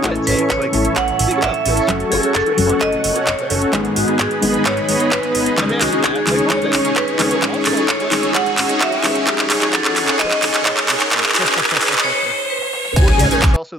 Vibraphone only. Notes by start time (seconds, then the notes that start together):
0.27 B4
0.50 C#5
0.96 F#5
1.42 E5
2.12 G#4
2.35 A4
2.81 D#5
3.27 C#5
3.96 F#4
4.19 G#4
4.66 C#5
5.12 B4
5.81 F#4
6.04 G#4
6.50 C#5
6.96 B4
7.65 A4
7.88 C#5
8.35 F#5
8.81 E5
9.50 G#4
9.73 A4
10.19 D#5
10.66 C#5
11.35 F#4
11.58 G#4
12.04 C#5
12.50 B4